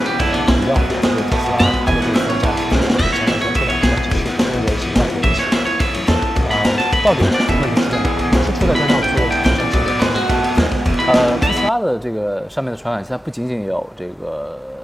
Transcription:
Already playing: E2 C#3
0.05 B1 E3 G#3 B3 E4 G4, ride
0.19 C#2 E2 D3 E3 G#3 B3 E4, kick, snare, ride
0.32 B1 E3 G#3 B3 D4 E4, ride
0.47 B1 E2 B2 C#3 E3 G#3 B3 E4, snare, ride
0.61 E3 G#3 B3 E4, ride
0.74 B1 B2 D#3 F#3 A3 B3 F#4, kick, ride
0.88 A3 B3 F#4, snare, ride
1.02 D#2 B2 D#3 G#3 A3 B3 F#4, snare, ride
1.16 F#2 A3 B3 F#4, ride
1.30 A2 B2 D#3 A3 B3 F#4, kick, snare, ride
1.44 F#2 A3 B3 F#4, ride
1.58 F#2 B2 D#3 G#3 A3 B3 F#4 B5, snare, ride
1.72 A3 B3 F#4, kick, ride
1.86 E1 E2 B2 E3 G#3 B3 E4 G#5, kick, ride
2.00 E3 G#3 B3 E4 F#5, muted upright bass stroke, snare, ride
2.13 G#1 E2 B2 C#3 E3 G#3 B3 E4 E5, snare, ride
2.28 B1 E3 G#3 B3 E4 C#5, ride
2.42 C#2 E2 D3 E3 G#3 B3 E4 B4, kick, ride
2.56 B1 E3 G#3 B3 E4 G#4, ride
2.70 B1 E2 B2 C#3 E3 G#3 B3 E4 F#4, snare
2.81 E4, snare
2.85 E3 G#3 B3
2.90 snare
2.98 E1 E2 B2 E3 G#3 B3 E4 E5, kick, crash
3.12 E3 G#3 B3 E4 C#5, muted upright bass stroke, snare, ride
3.27 G#1 E2 B2 E3 G#3 B3 E4 E5, snare, ride
3.40 B1 E3 G#3 B3 E4 C#5, snare, ride
3.54 E3 G#3 B3 E4 E5, kick, ride
3.68 B1 E3 G#3 B3 E4 C#5, ride
3.82 B1 E2 B2 E3 G#3 B3 E4 G#4, snare, ride
3.96 E3 G#3 B3 E4, kick, ride
4.10 E1 E2 B2 E3 G#3 B3 E4, kick, ride
4.25 E3 G#3 B3 E4, muted upright bass stroke, snare, ride
4.39 G#1 E2 B2 E3 G#3 B3 E4, snare, ride
4.53 B1 E3 G#3 B3 E4, ride
4.67 C#2 E3 G#3 B3 E4, kick, snare, ride
4.81 B1 E3 G#3 B3 E4, ride
4.95 G#1 E2 B2 E3 G#3 B3 E4, snare, ride
5.09 E3 G#3 B3 E4, muted upright bass stroke, ride
5.23 A1 A2 E3 A3 C#4 E4 E5, kick, ride
5.37 A3 C#4 E4 C#5, muted upright bass stroke, snare, ride
5.51 C#2 A2 E3 A3 C#4 E4 E5, snare, ride
5.65 E2 A3 C#4 E4 C#5, ride
5.79 F#2 E3 A3 C#4 E4 E5, kick, snare, ride
5.93 E2 A3 C#4 E4 C#5, ride
6.07 E2 A2 E3 A3 C#4 E4 A4, snare, ride
6.21 A3 C#4 E4, kick, ride
6.36 B1 B2 D#3 A3 B3 F#4, kick, ride
6.48 A3 B3 F#4 B5, muted upright bass stroke, snare, ride
6.64 D#2 B2 D#3 A3 B3 F#4 A#5, snare, ride
6.77 F#2 A3 B3 F#4 A5, snare, ride
6.91 A2 D#3 A3 B3 F#4 B5, kick, ride
7.05 F#2 A3 B3 F#4 A5, ride
7.19 F#2 B2 D#3 A3 B3 F#4 G5, snare
7.31 B3 F#4 D5, snare
7.35 A3, muted upright bass stroke
7.40 snare
7.47 E1 E2 B2 E3 G#3 B3 E4 E5, kick, ride
7.62 E3 G#3 B3 E4 D5, muted upright bass stroke, ride
7.75 G#1 E2 B2 C#3 E3 G#3 B3 E4 B4, snare, ride
7.90 B1 E3 G#3 B3 E4 G#4, snare, ride
8.04 C#2 E2 D3 E3 G#3 B3 E4, kick, ride
8.19 B1 E3 G#3 B3 E4, ride
8.32 B1 E2 B2 C#3 E3 G#3 B3 E4, snare, ride
8.47 E3 G#3 B3 E4, kick, ride
8.59 E1 E2 B2 E3 G#3 B3 E4, kick, ride
8.74 E3 G#3 B3 E4 B5, muted upright bass stroke, snare, ride
8.88 G#1 E2 B2 C#3 E3 G#3 B3 E4 B5, snare, ride
9.01 B1 E3 G#3 B3 E4 G5, ride
9.15 E2 D3 E3 G#3 B3 E4 B5, kick, ride
9.29 B1 E3 G#3 B3 E4 G5, ride
9.43 B1 E2 B2 C#3 E3 G#3 B3 E4 G5, snare, ride
9.58 E3 G#3 B3 E4 D5, ride
9.71 B1 B2 D#3 F#3 A3 B3 F#4 D5, kick, ride
9.84 A3 B3 F#4 D5, ride
9.99 D#2 B2 D#3 G#3 A3 B3 F#4 B4, snare, ride
10.14 F#2 A3 B3 F#4, snare, ride
10.28 A2 B2 D#3 A3 B3 F#4, kick, snare, ride
10.42 F#2 A3 B3 F#4, ride
10.55 D#2 B2 D#3 G#3 A3 B3 F#4, snare, ride
10.70 A3 B3 F#4, kick, snare, ride
10.85 E1 E2 B2 E3 G#3 B3 E4, kick, ride
10.99 E3 G#3 B3 E4 B5, muted upright bass stroke, ride
11.13 G#1 E2 B2 C#3 E3 G#3 B3 E4, snare, ride
11.27 B1 E3 G#3 B3 E4, ride
11.41 C#2 E2 D3 E3 G#3 B3 E4 B5, kick, ride
11.55 E3 G#3 B3 E4 B5, ride

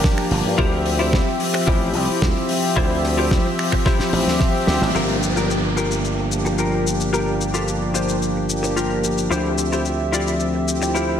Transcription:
0.04 F3 A#3 D4 G4, kick, snare
0.18 finger snap
0.31 G1, open hi-hat
0.45 G2
0.58 D2 F3 C4 E4 F4 G4 C5 E5, kick
0.86 open hi-hat
0.99 E4 F4 G4 C5
1.13 kick, snare
1.40 open hi-hat
1.54 finger snap, muted clean electric guitar stroke
1.67 A1 E4 F4 G4 C5, kick
1.94 C2 F3 C4 E4 G4, open hi-hat
2.09 muted slap bass stroke
2.22 D2 F3 C4 G4 E5, kick, snare
2.49 open hi-hat
2.76 D2 F3 C4 E4 F4 G4 C5 E5, kick
3.03 snare, open hi-hat
3.18 E4 F4 G4 C5
3.31 kick, snare
3.59 finger snap, open hi-hat
3.72 finger snap, muted clean electric guitar stroke, kick
3.86 E4 F4 G4 C5, kick, snare
4.00 muted slap bass stroke, snare, open hi-hat
4.12 A1 F3 C4 G4 E5, open hi-hat
4.27 D2, snare
4.40 kick, snare
4.67 D2, snare, open hi-hat
4.82 A1, snare
4.94 G1 F3 A#3 D4 F4 G4 A#4, downlifter, shaker
5.23 shaker
5.36 F4 G4 A#4, shaker
5.50 shaker
5.64 muted clean electric guitar stroke
5.77 F4 G4 A#4, shaker
5.91 shaker
6.05 shaker
6.18 muted clean electric guitar stroke
6.31 F3 A#3 D4 G4, shaker
6.45 muted clean electric guitar stroke, shaker
6.58 F3 A#3 D4 F4 G4 A#4, shaker
6.87 shaker
7.01 shaker
7.12 F3 A#3 D4 F4 G4 A#4, shaker
7.41 shaker
7.54 F4 G4 A4, shaker
7.68 shaker
7.81 muted clean electric guitar stroke
7.94 F4 G4 C5, shaker
8.09 shaker
8.22 shaker
8.36 muted clean electric guitar stroke
8.49 F3 A#3 D4 G4, shaker
8.63 muted clean electric guitar stroke, shaker
8.76 F3 A#3 D4 F4 G4 A#4, shaker
9.04 shaker
9.18 shaker
9.30 D2 F3 C4 E4 F4 G4 C5 E5, shaker
9.58 shaker
9.72 E4 F4 G4 C5, shaker
9.85 shaker
10.00 muted clean electric guitar stroke
10.12 E4 F4 G4 D5, shaker
10.28 shaker
10.40 shaker
10.54 muted clean electric guitar stroke
10.67 F3 C4 E4 G4, shaker
10.82 muted clean electric guitar stroke, shaker
10.94 F3 C4 E4 F4 G4 C5 E5, shaker

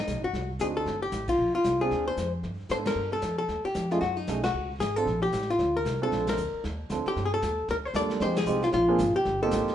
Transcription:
Already playing: D#4
0.07 B1, snare, hi-hat pedal
0.16 A1
0.24 G1 F#4
0.33 C2, brush sweep, snare
0.59 D2 C4 D4 D#4 F#4 G#4, snare, hi-hat pedal
0.77 A4
0.85 G1, brush sweep, snare
1.02 G4
1.12 A1, snare, hi-hat pedal
1.27 F4, kick, ride
1.38 A#1, brush sweep
1.55 F4
1.64 C2, snare, hi-hat pedal
1.81 C4 D4 F4 G#4
1.91 D2, brush sweep, snare
2.08 C5
2.17 F2, snare, hi-hat pedal
2.43 G2, brush sweep, snare
2.69 G#2 B3 D4 F4 A4 C5, snare, hi-hat pedal
2.85 A#4, snare, ride
2.95 G2, brush sweep
3.13 A4
3.22 F2, snare, hi-hat pedal
3.38 A4
3.48 D#2, brush sweep, snare
3.64 G4, muted upright bass stroke
3.74 F2, snare, hi-hat pedal
3.91 A3 C#4 D#4 F4 G#4, snare
4.01 F#2 F#4, brush sweep, snare
4.17 D#4
4.27 B1 A3 C#4 D#4 G#4, snare, hi-hat pedal
4.43 F#4, snare, ride
4.54 C#2, brush sweep
4.79 G#1 G#4, snare, hi-hat pedal
4.96 C4 D4 F4 A4
5.05 A#1, brush sweep, snare
5.23 G4
5.32 A1, snare, hi-hat pedal
5.41 snare
5.50 F4, snare
5.59 D2, brush sweep, snare
5.77 A#4
5.85 C2, snare, hi-hat pedal
6.02 C4 D4 F4 A4
6.11 A#1, brush sweep, snare
6.27 A#4, snare, ride
6.37 D2, hi-hat pedal
6.54 muted upright bass stroke
6.64 D#2, brush sweep, snare
6.89 D2 C4 D4 F4 A4, snare, hi-hat pedal
7.06 G4, muted upright bass stroke, snare
7.16 G2, brush sweep, snare
7.25 G#4
7.34 A4
7.42 D#2, snare, hi-hat pedal
7.68 D2 A#4, brush sweep, snare
7.85 C5
7.94 D#2 G3 A#3 D4 F4 A4 D5, snare, hi-hat pedal
8.10 snare
8.20 F2 G#3 C4 D#4 F4 G4 C5, brush sweep, snare
8.36 G#4, snare, ride
8.46 C2 G#3 C4 D#4 F4 G4, hi-hat pedal
8.62 F4, snare
8.72 A#1 F4, brush sweep, snare
8.88 A#3 C4 D4 F4 G#4
8.98 G#1, snare, hi-hat pedal
9.15 G4, muted upright bass stroke
9.25 G1, brush sweep, snare
9.42 A#3 C4 D#4 F4 G4 A4
9.51 A1, snare, hi-hat pedal
9.68 muted upright bass stroke, snare

